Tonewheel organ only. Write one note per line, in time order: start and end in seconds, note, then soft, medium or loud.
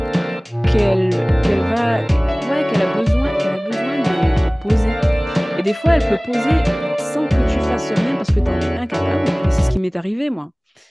0.00 0.38 D3 medium
0.00 0.39 A#3 medium
0.00 0.39 C4 medium
0.00 0.39 A4 loud
0.64 0.94 D3 medium
0.64 0.94 A#3 medium
0.64 0.95 C4 medium
0.64 0.95 A4 loud
1.12 1.72 D3 medium
1.12 1.72 A#3 medium
1.12 1.73 C4 medium
1.12 1.73 A4 loud
1.76 2.07 D3 medium
1.76 2.07 C4 medium
1.76 2.08 A4 medium
1.76 2.07 A#4 medium
2.08 3.00 D3 medium
2.08 3.00 F#3 medium
2.08 3.00 C#4 medium
2.08 3.01 E4 loud
3.24 3.55 C#3 medium
3.24 3.54 D3 medium
3.24 3.55 F#3 medium
3.24 3.55 E4 loud
3.70 4.47 D3 loud
3.70 4.48 F#3 medium
3.70 4.48 C#4 medium
3.70 4.48 E4 loud
4.68 5.60 D3 medium
4.68 5.60 A#3 loud
4.68 5.61 C4 medium
4.68 5.61 A4 loud
5.86 6.16 D3 medium
5.86 6.16 A#3 medium
5.86 6.16 C4 medium
5.86 6.17 A4 loud
6.33 6.94 D3 loud
6.33 6.94 A#3 medium
6.33 6.94 C4 medium
6.33 6.95 A4 loud
6.98 7.28 D3 medium
6.98 7.29 A#3 medium
6.98 7.29 C4 medium
6.98 7.29 A4 medium
7.30 8.21 D3 medium
7.30 8.22 F#3 medium
7.30 8.22 C#4 medium
7.30 8.22 E4 loud
8.46 8.76 D3 medium
8.46 8.76 F#3 medium
8.46 8.77 C#4 medium
8.46 8.77 E4 loud
8.92 9.69 D3 medium
8.92 9.69 F#3 medium
8.92 9.70 C#4 medium
8.92 9.70 E4 loud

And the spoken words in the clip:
qu'elle qu'elle va ouais qu'elle a besoin qu'elle a besoin de, poser. Et des fois elle peut poser sans que tu fasses rien parce que tu en es incapable. Et c'est ce qui m'est arrivé moi.